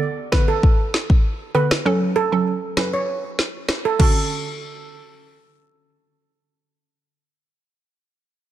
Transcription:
0.32 D3 B3 A4 B4, kick, cross-stick, snare
0.48 A4
0.63 kick
0.94 snare
1.10 kick
1.55 D3 B3 A4 B4
1.71 cross-stick, snare
1.85 F#3 C#4 A4
2.16 A4
2.32 F#3 C#4 A4
2.77 F#3 C#4 A4 B4, cross-stick, snare
2.94 C#5
3.39 snare
3.69 cross-stick, snare
3.85 A4
3.99 D3 C#4 F#4 A4, kick, crash

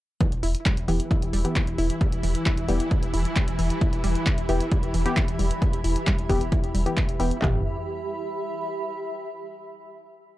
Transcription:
0.21 E3 E4 G4, kick, closed hi-hat
0.32 E1, closed hi-hat
0.43 E1 E4, open hi-hat
0.55 closed hi-hat
0.66 G3, kick, clap, closed hi-hat
0.74 E1 E5, closed hi-hat
0.88 E1 E3 B3 G4, open hi-hat
1.00 closed hi-hat
1.11 E4, kick, closed hi-hat
1.22 E1, closed hi-hat
1.33 E1 G3, open hi-hat
1.45 E3 B3 G4, closed hi-hat
1.56 E3, kick, clap, closed hi-hat
1.67 E1 B5, closed hi-hat
1.78 E1 E4, open hi-hat
1.90 closed hi-hat
2.01 G3, kick, closed hi-hat
2.12 E1, closed hi-hat
2.23 E1 E3, open hi-hat
2.35 closed hi-hat
2.46 E4, kick, clap, closed hi-hat
2.57 E1, closed hi-hat
2.68 E1 E3 G3 B3 G4, open hi-hat
2.80 closed hi-hat
2.91 E3, kick, closed hi-hat
3.03 E1, closed hi-hat
3.14 E1 E4, open hi-hat
3.25 closed hi-hat
3.36 G3, kick, clap, closed hi-hat
3.48 E1, closed hi-hat
3.59 E1 E3, open hi-hat
3.70 closed hi-hat
3.81 E4, kick, closed hi-hat
3.93 E1, closed hi-hat
4.04 E1 G3, open hi-hat
4.15 closed hi-hat
4.26 E3, kick, clap, closed hi-hat
4.38 E1, closed hi-hat
4.49 E1 E3 B3 E4 G4, open hi-hat
4.61 closed hi-hat
4.72 G3, kick, closed hi-hat
4.83 E1, closed hi-hat
4.94 E1 E3, open hi-hat
5.06 E3 B3 G4, closed hi-hat
5.17 E4, kick, clap, closed hi-hat
5.28 E1, closed hi-hat
5.39 E1 G3, open hi-hat
5.51 closed hi-hat
5.62 E3, kick, closed hi-hat
5.73 E1, closed hi-hat
5.84 E1 E4, open hi-hat
5.96 closed hi-hat
6.07 G3, kick, clap, closed hi-hat
6.18 E1, closed hi-hat
6.29 E1 E3 B3 G4, kick, open hi-hat
6.41 closed hi-hat
6.52 E4, kick, closed hi-hat
6.63 E1, closed hi-hat
6.75 E1 G3, open hi-hat
6.86 E3 B3 G4, closed hi-hat
6.97 E3, kick, clap, closed hi-hat
7.09 E1, closed hi-hat
7.20 E1 E3 B3 E4 G4, open hi-hat
7.31 closed hi-hat
7.42 E1 E3 B3 G4, kick, clap, floor tom
7.49 E5
7.56 B5

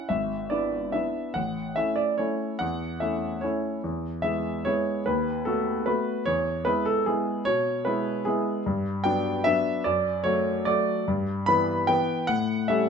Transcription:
Already playing: F#5
0.09 G#1 E5
0.50 B3 D4 E4 D5
0.92 B3 D4 E4 E5
1.34 A1 F#5
1.76 A3 C#4 E4 E5
1.96 D5
2.18 A3 C#4 E4 C#5
2.59 E2 F#5
3.00 A3 C#4 E4 E5
3.41 A3 C#4 E4 C#5
3.84 E2
4.22 G#3 B3 E4 E5
4.65 G#3 B3 E4 C#5
5.06 D#2 B4
5.45 A3 B3 F#4 A4
5.86 A3 B3 F#4 B4
6.26 E2 C#5
6.65 G#3 B3 E4 B4
6.85 A4
7.06 G#3 B3 E4 G#4
7.45 B2 C#5
7.85 G#3 B3 E4 B4
8.25 G#3 B3 E4 G#4
8.66 G2
9.04 F#3 B3 D4 G5
9.44 F#3 B3 D4 E5
9.84 F#2 D5
10.24 F#3 A3 F#4 C#5
10.65 F#3 A3 F#4 D5
11.08 G2
11.46 E3 B3 B4 B5
11.87 E3 B3 B4 G5
12.27 A2 F#5
12.68 G3 C#4 A4 E5

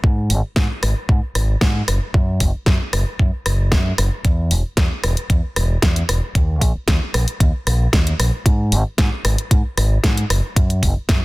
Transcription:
0.04 G#2, kick
0.30 G#1, open hi-hat
0.56 G#2, kick, snare
0.83 G#1, cross-stick, open hi-hat
1.09 G#2, kick
1.35 G#1, cross-stick, open hi-hat
1.61 G#2, kick, snare
1.88 F#1, cross-stick, open hi-hat
2.14 F#2, kick
2.40 F#1, kick, open hi-hat
2.54 muted fingered electric bass stroke
2.66 F#2, kick, snare
2.93 F#1, cross-stick, open hi-hat
3.19 F#2, kick
3.46 F#1, cross-stick, open hi-hat
3.72 F#2, kick, snare
3.98 F#1, cross-stick, open hi-hat
4.25 E2, kick, closed hi-hat
4.51 E1, open hi-hat
4.77 E2, kick, snare, closed hi-hat
5.04 E1, cross-stick, open hi-hat
5.17 closed hi-hat
5.30 E2, kick, closed hi-hat
5.56 E1, cross-stick, open hi-hat
5.82 E2, kick, snare, closed hi-hat
5.96 closed hi-hat
6.09 E1, cross-stick, open hi-hat
6.35 D#2, kick, closed hi-hat
6.61 A#1, kick, open hi-hat
6.88 D#2, kick, snare, closed hi-hat
7.14 A#1, cross-stick, open hi-hat
7.28 closed hi-hat
7.40 D#2, kick, closed hi-hat
7.67 A#1, cross-stick, open hi-hat
7.93 D#2, kick, snare, closed hi-hat
8.07 closed hi-hat
8.19 A#1, cross-stick, open hi-hat
8.46 G#2, kick, closed hi-hat
8.72 G#1, open hi-hat
8.98 G#2, kick, snare, closed hi-hat
9.25 G#1, cross-stick, open hi-hat
9.38 closed hi-hat
9.51 G#2, kick, closed hi-hat
9.77 G#1, cross-stick, open hi-hat
10.04 G#2, kick, snare, closed hi-hat
10.17 closed hi-hat
10.30 F#1, cross-stick, open hi-hat
10.56 F#2, kick, closed hi-hat
10.70 closed hi-hat
10.83 F#1, kick, open hi-hat
11.09 F#2, kick, snare, closed hi-hat

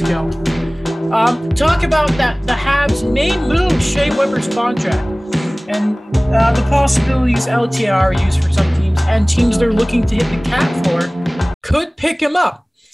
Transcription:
Already playing: E1 E3 E4 G4 D5
0.04 closed hi-hat, darbuka tek
0.28 darbuka tek, darbuka dum
0.45 snare, closed hi-hat, darbuka tek
0.85 E3 E4 G4, closed hi-hat, darbuka tek
0.90 E5
1.11 darbuka tek
1.26 closed hi-hat, darbuka tek
1.51 kick, darbuka tek
1.67 G1, kick, closed hi-hat, darbuka tek
1.92 closed hi-hat, darbuka tek
2.08 snare, closed hi-hat, darbuka tek
2.32 darbuka tek
2.48 closed hi-hat, darbuka tek
2.73 darbuka tek
2.88 G#1 G#3 D#4 F#4, kick, closed hi-hat, darbuka tek
2.92 B4
3.13 darbuka tek
3.29 closed hi-hat, darbuka tek
3.53 kick, darbuka tek, darbuka dum
3.70 snare, closed hi-hat, darbuka tek
3.95 snare
4.09 G#3 D#4 F#4, open hi-hat, darbuka tek
4.14 C#5
4.33 snare, darbuka tek
4.51 closed hi-hat, darbuka tek
4.75 snare, darbuka tek
4.91 kick, closed hi-hat, darbuka tek
5.16 darbuka tek
5.32 snare, closed hi-hat, darbuka tek
5.56 closed hi-hat, darbuka tek
5.72 closed hi-hat, darbuka tek
5.97 darbuka tek
6.12 C2 C3 C4 A4, kick, closed hi-hat, darbuka tek
6.17 D#5
6.38 snare, darbuka tek
6.54 closed hi-hat, darbuka tek
6.77 darbuka tek, darbuka dum
6.95 snare, closed hi-hat, darbuka tek
7.34 C3 C4 A4, closed hi-hat, darbuka tek
7.40 F5
7.58 darbuka tek
7.75 closed hi-hat, darbuka tek
7.98 kick, darbuka tek
8.15 D#2, kick, closed hi-hat, darbuka tek
8.40 closed hi-hat, darbuka tek
8.56 snare, closed hi-hat, darbuka tek
8.79 darbuka tek
8.97 closed hi-hat, darbuka tek
9.20 darbuka tek
9.37 F1 F3 C4 A4, kick, closed hi-hat, darbuka tek
9.43 E5
9.62 darbuka tek
9.77 closed hi-hat, darbuka tek
10.02 kick, darbuka tek, darbuka dum
10.18 snare, closed hi-hat, darbuka tek
10.46 snare
10.58 F3 C4, snare, closed hi-hat, darbuka tek
10.63 A4 F5
10.83 snare, closed hi-hat, darbuka tek
11.00 closed hi-hat, darbuka tek
11.22 snare, darbuka tek
11.39 kick, closed hi-hat, darbuka tek

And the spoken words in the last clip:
ago. Um, talk about that the Habs may move Shea Weber's contract, and uh, the possibilities LTR used for some teams, and teams that are looking to hit the cap floor could pick him up.